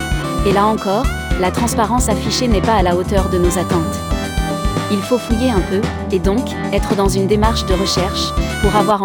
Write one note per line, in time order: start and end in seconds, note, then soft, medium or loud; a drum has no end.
0.00 3.14 A3 medium
0.00 3.14 C4 medium
0.00 3.14 E4 medium
0.00 3.14 F#4 medium
0.00 0.22 F#5 loud
0.11 0.21 D3 medium
0.11 0.32 E4 medium
0.11 0.32 F#4 medium
0.11 0.31 C5 medium
0.11 kick loud
0.11 snare soft
0.11 closed hi-hat soft
0.24 0.38 E3 medium
0.24 0.38 F#3 medium
0.24 0.38 C4 loud
0.24 0.74 D5 loud
0.24 open hi-hat medium
0.38 0.48 D2 medium
0.38 0.50 E4 medium
0.38 0.50 F#4 medium
0.38 0.50 C5 medium
0.38 kick medium
0.38 snare soft
0.38 closed hi-hat soft
0.51 0.68 E4 medium
0.51 0.68 F#4 medium
0.51 0.68 C5 loud
0.51 snare loud
0.51 clap medium
0.65 0.77 E3 medium
0.65 0.77 F#3 medium
0.65 0.78 C4 medium
0.65 closed hi-hat soft
0.77 1.02 E5 medium
0.77 closed hi-hat medium
0.91 1.03 D3 medium
0.91 closed hi-hat medium
1.04 1.14 D2 medium
1.04 1.18 D3 medium
1.04 1.54 F#5 medium
1.04 kick loud
1.04 closed hi-hat loud
1.18 1.23 F#3 soft
1.18 1.23 C4 medium
1.18 snare soft
1.30 1.45 E3 medium
1.30 1.45 F#3 medium
1.30 1.45 C4 medium
1.30 1.47 E4 medium
1.30 1.48 F#4 medium
1.30 1.48 C5 medium
1.30 kick loud
1.30 closed hi-hat medium
1.44 1.54 E2 medium
1.44 snare soft
1.44 closed hi-hat medium
1.57 1.77 D2 loud
1.57 1.74 E4 medium
1.57 1.74 F#4 medium
1.57 1.75 C5 loud
1.57 snare loud
1.57 clap medium
1.71 1.84 E3 medium
1.71 1.84 F#3 medium
1.71 1.84 C4 medium
1.71 closed hi-hat soft
1.84 1.98 D3 medium
1.84 closed hi-hat medium
1.98 2.07 D2 medium
1.98 2.11 E3 medium
1.98 2.09 F#3 medium
1.98 2.10 C4 medium
1.98 kick medium
1.98 snare soft
1.98 closed hi-hat medium
2.11 2.22 D3 soft
2.11 2.25 F#3 medium
2.11 2.25 C4 medium
2.11 closed hi-hat medium
2.25 2.37 D3 medium
2.25 2.34 D3 loud
2.25 2.41 E4 medium
2.25 2.41 F#4 medium
2.25 2.40 C5 medium
2.25 snare soft
2.25 closed hi-hat soft
2.37 2.51 F#3 medium
2.37 2.52 C4 medium
2.37 open hi-hat medium
2.51 2.61 E2 medium
2.51 2.64 E4 soft
2.51 2.63 F#4 medium
2.51 2.63 D5 medium
2.51 kick medium
2.51 snare soft
2.51 closed hi-hat soft
2.64 2.75 F#2 medium
2.64 2.70 F#3 soft
2.64 2.70 C4 soft
2.64 snare loud
2.64 clap medium
2.78 2.88 F#2 medium
2.78 2.91 D3 medium
2.78 kick medium
2.78 closed hi-hat soft
2.91 3.05 E3 medium
2.91 3.05 F#3 medium
2.91 3.05 C4 medium
2.91 closed hi-hat medium
3.04 3.14 D2 medium
3.04 closed hi-hat medium
3.17 3.28 E2 loud
3.17 3.31 E3 medium
3.17 7.40 G#3 medium
3.17 7.40 B3 medium
3.17 7.40 D4 medium
3.17 5.29 G4 medium
3.17 3.46 D5 medium
3.17 kick medium
3.17 closed hi-hat loud
3.31 3.37 G#3 soft
3.31 3.37 D4 soft
3.31 snare soft
3.31 closed hi-hat soft
3.44 3.58 G3 medium
3.44 3.61 G#3 medium
3.44 3.58 G#3 medium
3.44 3.61 D4 medium
3.44 3.58 D4 medium
3.44 3.61 G4 loud
3.44 3.60 C5 medium
3.44 kick loud
3.44 closed hi-hat medium
3.58 3.68 G2 medium
3.58 4.13 D5 loud
3.58 snare soft
3.58 closed hi-hat medium
3.71 3.91 E2 loud
3.71 snare loud
3.71 clap medium
3.84 3.97 G3 medium
3.84 3.97 G#3 medium
3.84 3.97 D4 medium
3.84 closed hi-hat soft
3.97 4.12 E3 medium
3.97 closed hi-hat medium
4.11 4.20 E2 medium
4.11 4.24 G3 medium
4.11 4.24 G#3 medium
4.11 4.27 G#3 medium
4.11 4.27 D4 medium
4.11 4.24 D4 medium
4.11 4.27 G4 medium
4.11 4.26 E5 loud
4.11 kick loud
4.11 snare soft
4.11 closed hi-hat medium
4.24 4.35 E3 soft
4.24 4.52 G5 loud
4.24 closed hi-hat loud
4.37 4.47 E3 medium
4.37 4.54 G#3 medium
4.37 4.54 D4 medium
4.37 4.53 G4 medium
4.37 kick loud
4.37 snare soft
4.37 closed hi-hat soft
4.50 4.65 G3 medium
4.50 4.65 G#3 medium
4.50 4.65 D4 medium
4.50 5.06 D5 loud
4.50 open hi-hat medium
4.64 4.74 G#2 medium
4.64 4.75 G#3 medium
4.64 4.76 D4 medium
4.64 4.77 G4 medium
4.64 kick medium
4.64 snare soft
4.64 closed hi-hat soft
4.76 4.94 G#3 medium
4.76 4.94 D4 medium
4.76 4.94 G4 medium
4.76 snare loud
4.76 clap medium
4.91 5.04 G3 medium
4.91 5.04 G#3 medium
4.91 5.04 D4 medium
4.91 closed hi-hat soft
5.04 5.30 E5 medium
5.04 closed hi-hat medium
5.17 5.29 E3 medium
5.17 closed hi-hat medium
5.30 5.41 E2 loud
5.30 5.45 E3 medium
5.30 7.41 F#3 medium
5.30 5.80 G5 medium
5.30 kick loud
5.30 closed hi-hat loud
5.45 5.50 G#3 soft
5.45 5.50 D4 soft
5.45 snare soft
5.56 5.71 G3 medium
5.56 5.77 G#3 medium
5.56 5.71 G#3 medium
5.56 5.77 D4 medium
5.56 5.71 D4 medium
5.56 5.78 G4 medium
5.56 kick loud
5.56 closed hi-hat medium
5.71 5.81 G2 medium
5.71 snare soft
5.71 closed hi-hat medium
5.83 6.03 E2 medium
5.83 6.00 G#3 medium
5.83 6.01 D4 loud
5.83 6.01 G4 medium
5.83 snare loud
5.83 clap medium
5.97 6.10 G3 medium
5.97 6.10 G#3 medium
5.97 6.11 D4 medium
5.97 closed hi-hat soft
6.10 6.25 E3 medium
6.10 closed hi-hat medium
6.24 6.34 E2 medium
6.24 6.37 G3 medium
6.24 6.35 G#3 medium
6.24 6.36 D4 medium
6.24 kick medium
6.24 closed hi-hat soft
6.37 6.48 E3 soft
6.37 6.51 G#3 medium
6.37 6.51 D4 medium
6.37 closed hi-hat loud
6.51 6.63 E3 medium
6.51 6.61 E3 medium
6.51 6.67 G#3 medium
6.51 6.67 D4 medium
6.51 6.67 G4 medium
6.51 closed hi-hat soft
6.63 6.78 G#3 medium
6.63 6.78 D4 medium
6.63 open hi-hat medium
6.77 6.87 A2 medium
6.77 6.90 G#3 medium
6.77 6.90 D4 medium
6.77 6.90 G#4 medium
6.77 kick medium
6.77 snare soft
6.77 closed hi-hat soft
6.90 7.01 B2 soft
6.90 6.96 G#3 soft
6.90 6.96 D4 soft
6.90 snare loud
6.90 clap medium
7.04 7.14 B2 medium
7.04 7.17 E3 medium
7.04 kick medium
7.04 closed hi-hat soft
7.16 7.31 G3 medium
7.16 7.31 G#3 medium
7.16 7.31 D4 medium
7.16 closed hi-hat medium
7.31 7.41 C#2 medium
7.31 closed hi-hat medium
7.43 7.54 D2 loud
7.43 7.58 D3 medium
7.43 8.92 A3 medium
7.43 8.92 C4 medium
7.43 8.92 E4 medium
7.43 8.92 F#4 medium
7.43 7.73 D5 medium
7.43 kick loud
7.43 closed hi-hat loud
7.57 7.63 C4 soft
7.57 7.63 E4 soft
7.57 snare soft
7.57 closed hi-hat soft
7.69 7.84 F#3 medium
7.69 7.84 C4 medium
7.69 7.87 E4 medium
7.69 7.84 E4 medium
7.69 7.87 F#4 medium
7.69 7.88 C5 loud
7.69 7.88 C5 medium
7.69 kick loud
7.69 closed hi-hat medium
7.84 7.94 E2 medium
7.84 8.39 D5 loud
7.84 snare soft
7.84 closed hi-hat medium
7.97 8.17 D2 medium
7.97 snare loud
7.97 clap medium
8.10 8.23 F#3 medium
8.10 8.23 C4 medium
8.10 8.23 E4 medium
8.10 closed hi-hat soft
8.23 8.37 D3 medium
8.23 closed hi-hat medium
8.37 8.47 D2 medium
8.37 8.50 F#3 medium
8.37 8.50 C4 medium
8.37 8.50 E4 medium
8.37 8.54 E4 medium
8.37 8.54 F#4 medium
8.37 8.53 C5 loud
8.37 8.53 E5 loud
8.37 kick medium
8.37 snare soft
8.37 closed hi-hat soft
8.50 8.61 D3 soft
8.50 8.78 F#5 loud
8.50 closed hi-hat loud
8.64 8.73 D3 medium
8.64 8.85 E4 medium
8.64 8.84 F#4 medium
8.64 8.84 C5 medium
8.64 kick medium
8.64 snare soft
8.76 8.91 F#3 loud
8.76 8.91 C4 medium
8.76 8.91 E4 loud
8.76 8.92 D5 loud
8.76 open hi-hat medium